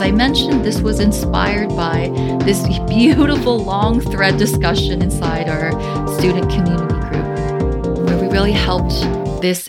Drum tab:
HH |xxxxxxxxxxxxxxox|xxxxxxxxxxxxxxox|xxxxxxxxxxxxxxox|xxxxxxxxxxxxxxox|
SD |----o-------o---|----o-------o---|----o-------o---|----o-------o---|
BD |o-----o-o-o-----|------o---o-----|o-----o-o-o-----|------o---o-----|

HH |xxxxxxxxxxxxxxox|
SD |----o-------o---|
BD |o-----o-o-o-----|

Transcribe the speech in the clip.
I mentioned, this was inspired by this beautiful long thread discussion inside our student community group, where we really helped this